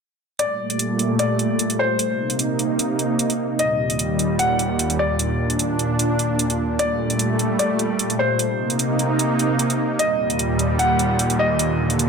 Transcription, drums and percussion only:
0.39 closed hi-hat medium
0.70 closed hi-hat medium
0.79 closed hi-hat medium
0.99 closed hi-hat medium
1.19 closed hi-hat medium
1.39 closed hi-hat medium
1.59 closed hi-hat medium
1.70 closed hi-hat medium
1.99 closed hi-hat medium
2.30 closed hi-hat medium
2.39 closed hi-hat medium
2.59 closed hi-hat medium
2.79 closed hi-hat medium
2.99 closed hi-hat medium
3.19 closed hi-hat medium
3.30 closed hi-hat medium
3.59 closed hi-hat medium
3.90 closed hi-hat medium
3.99 closed hi-hat medium
4.19 closed hi-hat medium
4.39 closed hi-hat medium
4.59 closed hi-hat soft
4.79 closed hi-hat medium
4.90 closed hi-hat medium
5.19 closed hi-hat medium
5.50 closed hi-hat soft
5.59 closed hi-hat medium
5.79 closed hi-hat soft
5.99 closed hi-hat medium
6.19 closed hi-hat soft
6.39 closed hi-hat medium
6.50 closed hi-hat soft
6.79 closed hi-hat medium
7.10 closed hi-hat soft
7.19 closed hi-hat medium
7.39 closed hi-hat soft
7.59 closed hi-hat medium
7.79 closed hi-hat soft
7.99 closed hi-hat medium
8.10 closed hi-hat soft
8.39 closed hi-hat medium
8.70 closed hi-hat soft
8.79 closed hi-hat medium
8.99 closed hi-hat soft
9.19 closed hi-hat medium
9.39 closed hi-hat soft
9.59 closed hi-hat medium
9.70 closed hi-hat soft
9.99 closed hi-hat medium
10.30 closed hi-hat soft
10.39 closed hi-hat medium
10.59 closed hi-hat medium
10.79 closed hi-hat medium
10.99 closed hi-hat soft
11.19 closed hi-hat medium
11.30 closed hi-hat soft
11.59 closed hi-hat medium
11.90 closed hi-hat medium
11.99 closed hi-hat medium

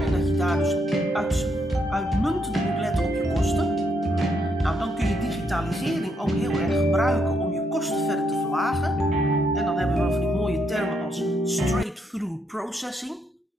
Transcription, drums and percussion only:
0.07 kick loud
0.07 closed hi-hat medium
0.34 closed hi-hat soft
0.48 closed hi-hat medium
0.88 finger snap medium
0.88 closed hi-hat medium
0.93 snare medium
1.30 kick medium
1.30 closed hi-hat medium
1.70 kick medium
1.70 closed hi-hat medium
2.12 kick medium
2.12 closed hi-hat medium
2.54 finger snap medium
2.54 snare loud
2.54 closed hi-hat medium
2.94 kick medium
2.94 closed hi-hat medium
3.36 kick loud
3.36 closed hi-hat medium
3.63 closed hi-hat soft
3.77 closed hi-hat medium
4.03 closed hi-hat soft
4.18 finger snap medium
4.18 closed hi-hat medium
4.22 snare loud
4.60 kick medium
4.60 open hi-hat soft
5.02 kick medium
5.02 snare soft
5.30 snare soft
5.71 snare medium
5.86 snare medium
6.27 snare medium
6.53 snare medium

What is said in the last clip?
En dat je daar dus uit, uitmuntend moet letten op je kosten. Nou, dan kun je digitalisering ook heel erg gebruiken om je kosten verder te verlagen. En dan hebben we van die mooie termen als straight-through processing